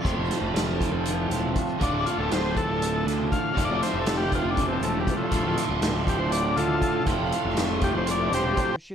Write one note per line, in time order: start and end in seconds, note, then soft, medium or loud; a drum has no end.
0.00 5.29 D2 medium
0.00 1.78 F2 medium
0.00 5.29 A2 medium
0.00 1.79 C3 medium
0.00 1.81 F3 medium
0.00 8.76 F4 medium
0.00 5.27 A5 medium
0.04 0.16 F1 medium
0.04 1.81 A3 medium
0.04 1.80 C4 medium
0.04 1.82 F4 medium
0.04 8.76 A4 medium
0.04 1.79 C5 medium
0.04 kick loud
0.04 closed hi-hat medium
0.18 0.29 F1 medium
0.31 snare soft
0.31 closed hi-hat medium
0.42 0.53 F1 medium
0.53 0.88 F1 medium
0.53 snare loud
0.53 closed hi-hat loud
0.81 kick medium
0.81 closed hi-hat medium
0.93 1.27 F1 medium
1.06 closed hi-hat loud
1.30 1.53 E1 medium
1.30 snare soft
1.30 closed hi-hat medium
1.56 kick medium
1.56 closed hi-hat medium
1.79 1.92 D1 medium
1.79 3.54 D2 medium
1.79 3.54 A2 loud
1.79 3.55 D3 medium
1.79 3.56 A3 medium
1.79 2.06 D4 loud
1.79 3.57 F4 medium
1.79 3.55 D5 medium
1.79 kick loud
1.79 closed hi-hat medium
1.92 2.04 D1 medium
2.06 2.18 F4 medium
2.06 closed hi-hat medium
2.18 2.30 D1 medium
2.18 2.31 A4 medium
2.31 2.65 D1 medium
2.31 2.57 C5 medium
2.31 snare loud
2.31 closed hi-hat loud
2.57 3.06 A4 loud
2.57 kick medium
2.57 closed hi-hat medium
2.69 3.02 D1 medium
2.82 closed hi-hat loud
3.06 3.29 D2 medium
3.06 snare soft
3.06 closed hi-hat medium
3.32 3.64 F5 loud
3.32 kick medium
3.32 closed hi-hat medium
3.54 3.69 F1 loud
3.54 5.29 F2 medium
3.54 5.30 C3 medium
3.54 5.32 F3 medium
3.54 5.33 A3 medium
3.54 5.31 C4 medium
3.54 5.34 F4 medium
3.54 kick loud
3.54 closed hi-hat medium
3.59 5.31 C5 medium
3.65 3.81 D5 loud
3.70 3.81 F1 medium
3.83 3.99 C5 medium
3.83 snare soft
3.83 closed hi-hat medium
3.94 4.05 F1 medium
4.02 4.16 A4 medium
4.06 4.40 F1 medium
4.06 snare loud
4.06 closed hi-hat medium
4.17 4.33 G4 medium
4.32 4.50 F4 medium
4.32 kick medium
4.32 closed hi-hat medium
4.44 4.78 F1 medium
4.50 4.66 D4 medium
4.57 kick loud
4.57 closed hi-hat medium
4.68 4.83 C4 medium
4.81 5.04 E1 medium
4.81 4.99 A3 loud
4.81 closed hi-hat medium
5.01 5.16 G3 medium
5.07 kick medium
5.07 closed hi-hat medium
5.17 5.63 F3 medium
5.17 5.65 A3 medium
5.31 5.44 D1 loud
5.31 8.76 D2 medium
5.31 7.05 D2 medium
5.31 8.76 A2 medium
5.31 7.05 A2 medium
5.31 7.06 D3 loud
5.31 7.08 A3 medium
5.31 7.09 F4 medium
5.31 7.05 D5 medium
5.31 8.76 A5 medium
5.31 kick loud
5.31 closed hi-hat medium
5.44 5.56 D1 medium
5.58 snare soft
5.58 closed hi-hat medium
5.69 5.81 D1 loud
5.81 6.15 D1 medium
5.81 snare loud
5.81 closed hi-hat loud
6.07 6.20 G4 loud
6.07 kick medium
6.07 closed hi-hat medium
6.18 6.52 D1 medium
6.18 6.31 C5 medium
6.32 6.56 D5 loud
6.32 closed hi-hat loud
6.57 6.79 D2 medium
6.57 7.03 F4 loud
6.57 7.06 A4 loud
6.57 closed hi-hat medium
6.82 kick medium
6.82 closed hi-hat medium
7.06 7.18 F1 loud
7.06 8.76 F2 medium
7.06 8.76 C3 medium
7.06 8.76 F3 medium
7.06 8.76 A3 medium
7.06 8.76 C4 loud
7.06 8.76 F4 medium
7.06 8.76 C5 medium
7.06 kick loud
7.06 closed hi-hat medium
7.20 7.31 F1 medium
7.32 closed hi-hat medium
7.45 7.56 F1 loud
7.57 7.91 F1 medium
7.57 snare loud
7.57 closed hi-hat medium
7.82 7.95 G4 loud
7.82 kick medium
7.82 closed hi-hat medium
7.95 8.28 F1 medium
7.95 8.08 C5 medium
8.07 8.33 D5 medium
8.07 closed hi-hat medium
8.32 8.54 E1 medium
8.32 8.76 G4 medium
8.32 8.76 C5 loud
8.32 snare soft
8.32 closed hi-hat medium
8.57 kick medium
8.57 closed hi-hat medium